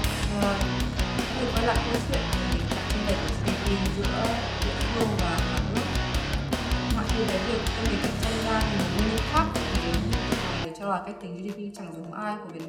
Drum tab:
CC |x-x-x-x-|x-x-x-x-|x-x-x-x-|x-x-x-x-|
SD |--o---o-|--o---o-|--o---o-|--o---o-|
BD |oo-ooo--|oo-ooo-o|oo-ooo--|oo-ooo-o|

CC |x-x-x-x-|x-xxx-x-|x-x-x-x-|
SD |--o---o-|--o---o-|--o---o-|
BD |oo-ooo--|oo-o-o-o|oo-ooo--|